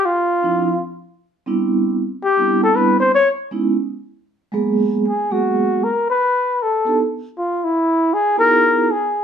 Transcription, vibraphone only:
0.42 0.66 F3 medium
0.42 0.66 C4 medium
0.42 0.66 D4 medium
0.42 0.66 E4 medium
1.46 1.95 G3 medium
1.46 1.95 B3 medium
1.46 1.95 C4 medium
1.46 1.95 D4 medium
1.46 1.96 E4 medium
2.37 2.74 G3 medium
2.37 2.74 B3 medium
2.37 2.73 C4 medium
2.37 2.74 D4 medium
2.37 2.74 E4 medium
2.74 2.98 G3 medium
2.74 2.98 B3 medium
2.74 2.97 C4 medium
2.74 2.98 D4 medium
2.74 2.98 E4 medium
3.51 3.74 G#3 medium
3.51 3.74 B3 medium
3.51 3.74 C#4 medium
3.51 3.75 D#4 medium
3.51 3.75 E4 medium
4.52 5.02 F#3 medium
4.52 5.02 G#3 medium
4.52 5.03 A#3 medium
4.52 5.03 B3 medium
4.52 5.03 G#4 medium
5.30 5.80 F#3 medium
5.30 5.80 G#3 medium
5.30 5.80 A#3 medium
5.30 5.80 B3 medium
5.30 5.80 G#4 medium
6.85 6.97 B3 medium
6.85 6.97 D4 medium
6.85 6.98 D#4 medium
6.85 6.98 G4 medium
6.85 6.98 A4 medium
8.37 8.88 B3 medium
8.37 8.88 D#4 medium
8.37 8.87 E4 medium
8.37 8.88 F#4 medium
8.37 8.89 G#4 medium

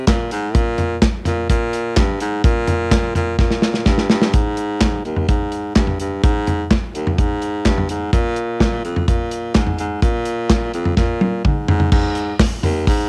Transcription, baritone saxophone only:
0.07 0.29 A#2 medium
0.32 0.56 G#2 loud
0.55 0.96 A#2 medium
1.26 1.48 A#2 loud
1.50 1.94 A#2 loud
1.97 2.19 G2 medium
2.21 2.43 G#2 loud
2.44 3.12 A#2 loud
3.16 3.38 A#2 loud
3.39 3.83 A#2 medium
3.86 4.09 G2 medium
4.10 4.32 G2 medium
4.34 5.01 G#2 medium
5.05 5.27 D#2 medium
5.29 5.73 G#2 medium
5.76 5.98 G2 medium
6.00 6.22 G2 medium
6.23 6.65 G#2 loud
6.95 7.20 D#2 medium
7.19 7.63 G#2 loud
7.66 7.88 G2 medium
7.90 8.12 G#2 medium
8.13 8.81 A#2 loud
8.84 9.06 F2 medium
9.08 9.52 A#2 medium
9.55 9.77 G#2 medium
9.79 10.01 G#2 medium
10.03 10.70 A#2 loud
10.74 10.96 F2 medium
10.97 11.41 A#2 medium
11.45 11.67 G#2 medium
11.69 11.91 G#2 medium
11.92 12.34 G#2 loud
12.64 12.86 D#2 loud
12.88 13.09 G#2 loud

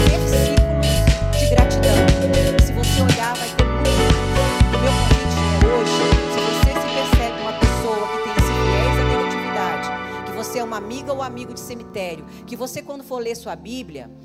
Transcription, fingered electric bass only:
0.00 0.29 G#1 medium
0.32 0.43 C#2 medium
0.57 0.92 C#2 medium
0.96 1.05 G#1 medium
1.21 1.55 F#1 medium
1.58 1.98 F#1 loud
1.97 2.30 F#2 medium
2.34 2.44 F#1 medium
2.59 2.93 F#1 medium
2.97 3.09 F#2 medium
3.59 3.98 B1 medium
3.98 4.32 F#1 medium
4.35 4.46 B1 medium
4.60 4.95 B1 medium
4.99 5.09 F#1 medium
5.24 5.58 E2 medium
7.63 7.78 B1 medium
8.39 9.10 B1 medium

